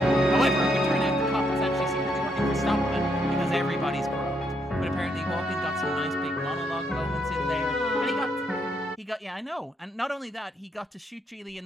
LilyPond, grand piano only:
\new Staff \with { instrumentName = "Grand piano" } { \time 4/4 \key fis \minor \tempo 4 = 53 cis,16 cis16 fis16 cis'16 a'16 fis'16 cis''16 a''16 cis,16 gis,16 eis16 cis'16 gis'16 eis'16 cis''16 gis''16 | fis,8 fis8 <cis' a'>8 cis8 fis8 cis8 <cis' a'>8 fis8 | }